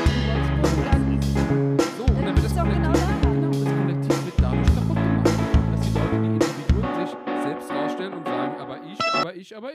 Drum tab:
CC |x---------------|----------------|----------------|----------------|
HH |----o---o---o---|o---o---o---o---|o---o---o---o---|----------------|
SD |----o----o--o---|----o-------o---|----o-------o---|----------------|
BD |o-----o-------o-|o-----o-------o-|o-----o-------o-|----------------|